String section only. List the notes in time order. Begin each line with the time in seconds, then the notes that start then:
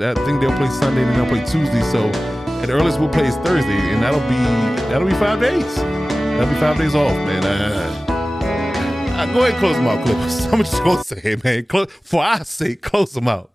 0.16 B4 D5 F#5 D6
2.80 E5 C#6
5.11 A4 F#5 D6
8.08 B4 G#5 E6
10.72 B4 D5 F#5 D6